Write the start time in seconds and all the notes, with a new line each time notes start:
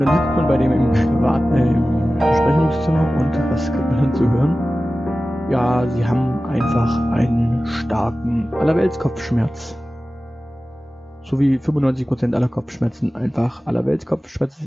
0.06 D#1 D#2 D#5 A5 C6 D#6
0.44 D#4
0.79 A#3
1.14 F3
1.50 D#3
1.86 F3
2.20 D#4 A#4 D#5 G5 A#5
2.58 G4
2.95 D#2
3.34 D4
3.73 C4
4.14 G3
4.58 F3
5.06 G3
5.59 D4
6.12 G4
6.60 D#2 A#2 D#6
8.52 G4 A#4 C5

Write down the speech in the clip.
dann sitzt man bei dem im, Wart äh, im Besprechungszimmer und was kriegt man dann zu hören? Ja, sie haben einfach einen starken Allerweltskopfschmerz. So wie 95% aller Kopfschmerzen einfach Allerweltskopfschmerz